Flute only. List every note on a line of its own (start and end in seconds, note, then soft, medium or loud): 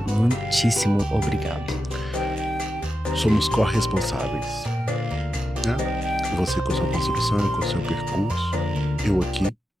0.08 0.29 F#5 medium
0.31 0.78 F5 medium
0.77 0.99 G5 medium
1.00 1.64 G5 medium
2.14 2.35 G5 loud
2.37 2.79 G5 loud
3.06 3.27 A#5 medium
3.29 3.71 C6 loud
3.74 3.99 C6 loud
3.97 4.22 A#5 loud
4.21 4.68 G#5 loud
4.66 4.90 G5 medium
4.89 5.57 F5 medium
5.80 6.01 G5 loud
6.03 6.45 G5 loud
6.72 6.96 A#5 loud
6.94 7.39 C6 loud
7.40 7.64 C6 loud
7.62 7.84 A#5 medium
7.85 8.32 A#5 loud
8.31 8.55 C6 medium
8.54 9.22 A#5 medium
9.45 9.49 G5 medium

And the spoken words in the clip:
Muitíssimo obrigado. Somos corresponsáveis. Né? Você com a sua construção, com o seu percurso. Eu aqui,